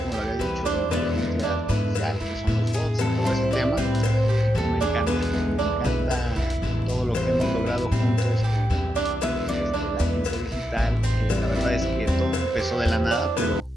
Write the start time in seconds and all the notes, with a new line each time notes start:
Already playing: E2 C4
0.14 G4, maracas
0.39 E2 E3 G3 C4 E4 B4, cowbell, short guiro, maracas
0.65 D4 C5, cowbell, short guiro, maracas
0.91 B2 D3 G#3 B3 E4 D5, cowbell, long guiro, maracas
1.17 D3 G#3 B3 E4, maracas
1.43 D3 G#3 B3 D4 E4, cowbell, short guiro, maracas
1.69 G#2 D3 G#3 B3 E4 B4, cowbell, short guiro, maracas
1.95 muted steel-string acoustic guitar stroke, cowbell, long guiro, maracas
2.21 G#2 E4, maracas
2.47 A2 D3 G#3 B3 E4, cowbell, short guiro, maracas
2.73 G#4, short guiro, maracas
2.99 E3 G3 C4 E4 A4, cowbell, long guiro, maracas
3.24 G3 C4 E4 C5, maracas
3.51 E3 G3 C4 E4 D5, cowbell, short guiro, maracas
3.77 A2 G3 C4 E4 B4, cowbell, short guiro, maracas
4.03 C5, muted steel-string acoustic guitar stroke, cowbell, long guiro, maracas
4.29 G4, maracas
4.55 E2 E3 G3 C4 E4 A4, cowbell, short guiro, maracas
4.80 D4 G#4, cowbell, short guiro, maracas
5.07 B2 D3 G#3 B3 E4, cowbell, long guiro, maracas
5.33 D3 G#3 B3 E4, maracas
5.59 D3 G#3 B3 D4 E4, cowbell, short guiro, maracas
5.84 B1 D3 G#3 B3 E4 B4, cowbell, short guiro, maracas
6.10 muted steel-string acoustic guitar stroke, cowbell, long guiro, maracas
6.36 B1 E4, maracas
6.62 A1 D3 G#3 B3 E4, cowbell, short guiro, maracas
6.88 short guiro, maracas
7.14 E3 G3 C4 E4 C5, cowbell, long guiro, maracas
7.40 G3 C4 E4 B4, maracas
7.66 E3 G3 C4, cowbell, short guiro, maracas
7.91 A2 G3 C4 E4, cowbell, short guiro, maracas
8.18 muted steel-string acoustic guitar stroke, cowbell, long guiro, maracas
8.44 G4, maracas
8.70 E2 E3 G3 C4 E4, cowbell, short guiro, maracas
8.96 D4, cowbell, short guiro, maracas
9.21 B2 D3 G#3 B3 E4 E5, cowbell, long guiro, maracas
9.48 D3 G#3 B3 E4 D5, maracas
9.74 D3 G#3 B3 D4 E4, cowbell, short guiro, maracas
9.99 E2 D3 G#3 B3 E4 B4, cowbell, short guiro, maracas
10.25 muted steel-string acoustic guitar stroke, cowbell, long guiro, maracas
10.51 B1 E4, maracas
10.77 A1 D3 G#3 B3 E4, cowbell, short guiro, maracas
11.03 C4, short guiro, maracas
11.29 E3 G3 C4 E4 D5, cowbell, long guiro, maracas
11.55 G3 C4 E4, maracas
11.81 E3 G3 C4 E4 C5, cowbell, short guiro, maracas
12.07 E2 G3 C4 E4, cowbell, short guiro, maracas
12.33 muted steel-string acoustic guitar stroke, cowbell, long guiro, maracas
12.59 G4, maracas
12.85 E2 E3 G3 C4 E4, cowbell, short guiro, maracas
13.11 D4, cowbell, short guiro, maracas
13.37 B2 D3 G#3 B3 E4 B4, cowbell, long guiro, maracas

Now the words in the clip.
como lo había dicho, de inteligencia artificial, que son los bots y todo ese tema. Y pues me encanta, me encanta todo lo que hemos logrado juntos con este, la agencia digital, que la verdad es que todo empezó de la nada, pero